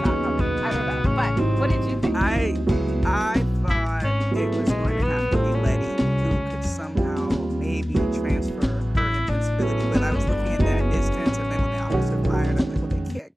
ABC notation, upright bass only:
X:1
M:4/4
L:1/16
Q:"Swing 16ths" 1/4=91
K:C#m
V:1 name="Upright bass" clef=bass
D,,3 z C,,2 A,,,2 G,,,4 =D,,4 | C,,3 z B,,,2 A,,,2 G,,,4 ^A,,,4 | A,,,3 z ^B,,,2 C,,2 ^E,,4 D,,4 | =D,,3 z A,,,4 A,,,4 =G,,,4 |
F,,,3 z A,,,4 B,,,4 ^E,,4 |]